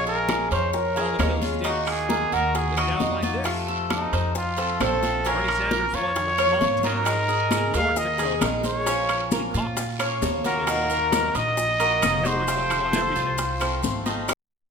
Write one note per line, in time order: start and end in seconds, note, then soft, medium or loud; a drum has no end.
0.00 0.45 A#1 medium
0.00 0.72 F3 medium
0.00 0.72 G#3 medium
0.00 0.72 C#4 medium
0.00 0.73 F4 medium
0.06 0.50 G#4 medium
0.06 0.49 A#4 medium
0.06 high bongo soft
0.06 high conga soft
0.29 high bongo medium
0.29 high conga medium
0.29 high timbale medium
0.29 short guiro medium
0.29 claves medium
0.51 1.15 F2 medium
0.51 0.73 C5 medium
0.51 0.96 C#5 medium
0.51 high conga soft
0.51 high timbale medium
0.51 short guiro medium
0.73 1.38 A#4 medium
0.73 muted steel-string acoustic guitar stroke medium
0.73 high bongo medium
0.73 high conga soft
0.73 long guiro medium
0.96 1.19 G#3 medium
0.96 1.18 C#4 medium
0.96 1.18 F4 medium
0.96 1.19 G#4 medium
0.96 high bongo soft
0.96 high conga soft
0.96 high timbale medium
1.19 2.26 D#2 medium
1.19 1.41 F3 soft
1.19 1.41 G#3 soft
1.19 1.41 C#4 medium
1.19 1.40 F4 medium
1.19 1.63 C#5 medium
1.19 high bongo soft
1.19 low bongo medium
1.19 high conga medium
1.19 high timbale medium
1.19 low timbale medium
1.19 short guiro medium
1.19 claves medium
1.42 1.64 G#3 soft
1.42 1.64 C#4 medium
1.42 1.63 F4 medium
1.42 high bongo soft
1.42 high conga medium
1.42 short guiro medium
1.64 2.54 D#3 medium
1.64 2.54 A#3 medium
1.64 2.08 D#4 medium
1.64 2.54 D#4 medium
1.64 1.90 F#4 medium
1.64 2.54 F#4 medium
1.64 high bongo medium
1.64 high conga soft
1.64 high timbale medium
1.64 long guiro medium
1.87 2.35 G#4 medium
1.87 high bongo soft
1.87 high conga soft
1.87 high timbale medium
1.87 claves medium
2.09 2.32 A#4 medium
2.09 high bongo medium
2.09 high conga medium
2.09 short guiro medium
2.32 2.96 D#2 medium
2.32 2.76 F#4 medium
2.32 2.58 A#4 medium
2.32 high conga soft
2.32 short guiro medium
2.55 2.78 G#4 medium
2.55 muted steel-string acoustic guitar stroke medium
2.55 high bongo medium
2.55 high conga soft
2.55 high timbale medium
2.55 long guiro medium
2.77 2.99 A#3 medium
2.77 2.99 D#4 medium
2.77 2.99 F#4 medium
2.77 3.20 F#4 medium
2.77 3.21 D#5 medium
2.77 high bongo soft
2.77 high conga soft
2.77 high timbale medium
2.77 claves medium
2.99 4.06 F2 medium
2.99 3.21 D#3 soft
2.99 3.22 A#3 soft
2.99 3.22 D#4 medium
2.99 3.21 F#4 medium
2.99 high bongo soft
2.99 low bongo medium
2.99 high conga medium
2.99 short guiro medium
3.22 3.45 A#3 medium
3.22 3.45 D#4 medium
3.22 3.67 F4 medium
3.22 3.44 F#4 medium
3.22 high bongo soft
3.22 high conga medium
3.22 short guiro medium
3.44 4.34 C3 medium
3.44 4.35 F3 medium
3.44 4.34 A3 medium
3.44 4.34 C4 medium
3.44 4.35 F4 medium
3.44 high bongo medium
3.44 high conga soft
3.44 high timbale medium
3.44 long guiro medium
3.44 claves medium
3.68 4.12 A4 medium
3.68 high bongo soft
3.68 high conga soft
3.90 4.33 D#4 medium
3.90 high bongo medium
3.90 high conga medium
3.90 high timbale medium
3.90 short guiro medium
3.90 claves medium
4.12 4.76 F2 medium
4.12 4.57 C5 medium
4.12 high conga soft
4.12 high timbale medium
4.12 short guiro medium
4.35 4.84 F4 medium
4.35 muted steel-string acoustic guitar stroke medium
4.35 high bongo medium
4.35 high conga soft
4.35 long guiro medium
4.57 4.79 F3 medium
4.57 4.80 A3 medium
4.57 4.80 C4 medium
4.57 4.79 F4 medium
4.57 4.80 A4 medium
4.57 high bongo soft
4.57 high conga soft
4.57 high timbale medium
4.80 5.87 A#1 medium
4.80 5.02 F3 soft
4.80 5.02 A3 soft
4.80 5.02 C4 soft
4.80 5.01 F4 soft
4.80 5.29 A4 medium
4.80 5.24 C5 medium
4.80 high bongo soft
4.80 low bongo medium
4.80 high conga medium
4.80 high timbale medium
4.80 low timbale medium
4.80 short guiro medium
4.80 claves medium
5.02 5.23 F3 medium
5.02 5.25 A3 medium
5.02 5.25 C4 medium
5.02 5.24 F4 medium
5.02 high bongo soft
5.02 high conga medium
5.02 short guiro medium
5.25 6.14 F3 medium
5.25 6.15 A#3 medium
5.25 5.70 C#4 medium
5.25 6.15 C#4 medium
5.25 6.15 F4 medium
5.25 5.97 A#4 medium
5.25 high bongo medium
5.25 high conga soft
5.25 high timbale medium
5.25 long guiro medium
5.48 high bongo soft
5.48 high conga soft
5.48 high timbale medium
5.48 claves medium
5.71 5.93 A#4 medium
5.71 high bongo medium
5.71 high conga medium
5.71 short guiro medium
5.93 6.57 F2 medium
5.93 6.37 F4 medium
5.93 6.85 C#5 medium
5.93 high conga soft
5.93 short guiro medium
6.16 muted steel-string acoustic guitar stroke medium
6.16 high bongo medium
6.16 high conga soft
6.16 high timbale medium
6.16 long guiro medium
6.38 6.60 A#3 medium
6.38 6.60 C#4 medium
6.38 6.60 F4 medium
6.38 6.82 C#5 medium
6.38 high bongo soft
6.38 high conga soft
6.38 high timbale medium
6.38 claves medium
6.61 7.68 G#2 medium
6.61 6.83 F3 soft
6.61 6.83 A#3 soft
6.61 6.83 C#4 medium
6.61 6.82 F4 soft
6.61 high bongo soft
6.61 low bongo medium
6.61 high conga medium
6.61 short guiro medium
6.83 7.06 A#3 medium
6.83 7.05 C#4 medium
6.83 7.28 D#4 medium
6.83 7.05 F4 medium
6.83 7.71 A#4 medium
6.83 high bongo soft
6.83 high conga medium
6.83 short guiro medium
7.05 7.95 D#3 medium
7.05 7.95 G#3 medium
7.05 7.96 D#4 medium
7.05 7.96 G#4 medium
7.05 high bongo medium
7.05 high conga soft
7.05 high timbale medium
7.05 long guiro medium
7.05 claves medium
7.05 maracas medium
7.28 7.73 G#4 medium
7.28 high bongo soft
7.28 high conga soft
7.28 maracas soft
7.51 high bongo medium
7.51 high conga medium
7.51 high timbale medium
7.51 short guiro medium
7.51 claves medium
7.51 maracas medium
7.74 8.38 D#2 medium
7.74 8.18 A#4 medium
7.74 7.99 F5 medium
7.74 high conga soft
7.74 high timbale medium
7.74 short guiro medium
7.74 maracas soft
7.96 8.38 D#5 medium
7.96 muted steel-string acoustic guitar stroke medium
7.96 high bongo medium
7.96 high conga soft
7.96 long guiro medium
7.96 maracas medium
8.18 8.40 G#3 medium
8.18 8.41 D#4 medium
8.18 8.40 G#4 medium
8.18 8.41 G#4 medium
8.18 high bongo soft
8.18 high conga soft
8.18 high timbale medium
8.18 maracas soft
8.41 9.48 A#1 medium
8.41 8.63 D#3 soft
8.41 8.63 G#3 medium
8.41 8.63 D#4 medium
8.41 8.62 G#4 medium
8.41 8.86 A#4 medium
8.41 high bongo soft
8.41 low bongo medium
8.41 high conga medium
8.41 high timbale medium
8.41 short guiro medium
8.41 claves medium
8.41 maracas medium
8.63 8.86 G#3 medium
8.63 8.86 D#4 medium
8.63 8.85 G#4 medium
8.63 9.28 C#5 loud
8.63 high bongo soft
8.63 high conga medium
8.63 short guiro medium
8.63 maracas soft
8.86 9.76 F3 medium
8.86 9.77 A#3 medium
8.86 9.31 C#4 medium
8.86 9.76 C#4 medium
8.86 9.77 F4 medium
8.86 high bongo medium
8.86 high conga soft
8.86 high timbale medium
8.86 long guiro medium
8.86 maracas medium
9.09 high bongo soft
9.09 high conga soft
9.09 high timbale medium
9.09 claves medium
9.09 maracas soft
9.31 9.54 A#4 medium
9.31 high bongo medium
9.31 high conga medium
9.31 short guiro medium
9.31 maracas medium
9.54 10.18 A#2 medium
9.54 9.98 F4 medium
9.54 high conga soft
9.54 short guiro medium
9.54 maracas soft
9.77 muted steel-string acoustic guitar stroke medium
9.77 high bongo medium
9.77 high conga soft
9.77 high timbale medium
9.77 long guiro medium
9.77 maracas medium
9.99 10.21 A#3 medium
9.99 10.22 C#4 medium
9.99 10.21 F4 medium
9.99 10.44 C#5 medium
9.99 high bongo soft
9.99 high conga soft
9.99 high timbale medium
9.99 claves medium
9.99 maracas soft
10.22 11.29 D#2 medium
10.22 10.44 F3 medium
10.22 10.44 A#3 medium
10.22 10.44 C#4 medium
10.22 10.43 F4 medium
10.22 high bongo soft
10.22 low bongo medium
10.22 high conga medium
10.22 low timbale medium
10.22 short guiro medium
10.22 maracas medium
10.44 10.67 A#3 soft
10.44 10.67 C#4 medium
10.44 10.66 F4 medium
10.44 10.89 F#4 medium
10.44 11.38 A#4 medium
10.44 high bongo soft
10.44 high conga medium
10.44 short guiro medium
10.44 maracas soft
10.67 11.56 D#3 medium
10.67 11.56 A#3 medium
10.67 11.56 D#4 medium
10.67 11.57 F#4 medium
10.67 high bongo medium
10.67 high conga soft
10.67 high timbale medium
10.67 long guiro medium
10.67 claves medium
10.67 maracas medium
10.90 11.34 A#4 medium
10.90 high bongo soft
10.90 high conga soft
10.90 maracas soft
11.12 high bongo medium
11.12 high conga medium
11.12 high timbale medium
11.12 short guiro medium
11.12 claves medium
11.12 maracas medium
11.35 11.99 A#1 medium
11.35 11.79 D#5 medium
11.35 12.28 D#5 loud
11.35 high conga soft
11.35 high timbale medium
11.35 short guiro medium
11.35 maracas soft
11.57 muted steel-string acoustic guitar stroke medium
11.57 high bongo medium
11.57 high conga soft
11.57 long guiro medium
11.57 maracas medium
11.80 12.01 A#3 medium
11.80 12.02 D#4 medium
11.80 12.02 F#4 medium
11.80 12.02 A#4 medium
11.80 high bongo soft
11.80 high conga soft
11.80 high timbale medium
11.80 maracas soft
12.02 13.09 F1 medium
12.02 12.24 D#3 soft
12.02 12.24 A#3 medium
12.02 12.24 D#4 soft
12.02 12.24 F#4 soft
12.02 12.47 D#5 medium
12.02 high bongo soft
12.02 low bongo medium
12.02 high conga medium
12.02 high timbale medium
12.02 short guiro medium
12.02 claves medium
12.02 maracas medium
12.25 12.48 A#3 medium
12.25 12.47 D#4 medium
12.25 12.47 F#4 medium
12.25 14.06 C5 medium
12.25 high bongo soft
12.25 high conga medium
12.25 short guiro medium
12.25 maracas soft
12.47 13.36 C3 medium
12.47 13.37 F3 medium
12.47 13.37 A3 medium
12.47 12.92 C4 medium
12.47 13.38 C4 medium
12.47 13.37 F4 medium
12.47 high bongo medium
12.47 high conga soft
12.47 high timbale medium
12.47 long guiro medium
12.47 maracas medium
12.70 high bongo soft
12.70 high conga soft
12.70 high timbale medium
12.70 claves medium
12.70 maracas soft
12.93 13.15 A4 medium
12.93 high bongo medium
12.93 high conga medium
12.93 short guiro medium
12.93 maracas medium
13.16 13.80 C2 medium
13.16 13.59 F4 medium
13.16 high conga soft
13.16 short guiro medium
13.16 maracas soft
13.38 muted steel-string acoustic guitar stroke medium
13.38 high bongo medium
13.38 high conga soft
13.38 high timbale medium
13.38 long guiro medium
13.38 maracas medium
13.60 13.81 F3 soft
13.60 13.82 A3 medium
13.60 13.82 C4 medium
13.60 13.82 F4 medium
13.60 14.05 C5 medium
13.60 high bongo soft
13.60 high conga soft
13.60 high timbale medium
13.60 claves medium
13.60 maracas soft
13.82 14.33 G#1 medium
13.82 14.05 F3 soft
13.82 14.05 A3 medium
13.82 14.05 C4 medium
13.82 14.04 F4 medium
13.82 high bongo soft
13.82 low bongo medium
13.82 high conga medium
13.82 short guiro medium
13.82 maracas medium
14.06 14.28 F3 medium
14.06 14.28 A3 medium
14.06 14.28 C4 medium
14.06 14.33 D#4 medium
14.06 14.27 F4 medium
14.06 high bongo soft
14.06 high conga medium
14.06 short guiro medium
14.06 maracas soft
14.28 14.33 D#3 medium
14.28 14.33 G#3 medium
14.28 14.33 C4 medium
14.28 14.33 D#4 medium
14.28 14.33 G#4 medium
14.28 high bongo medium
14.28 high conga soft
14.28 high timbale medium
14.28 claves medium
14.28 maracas medium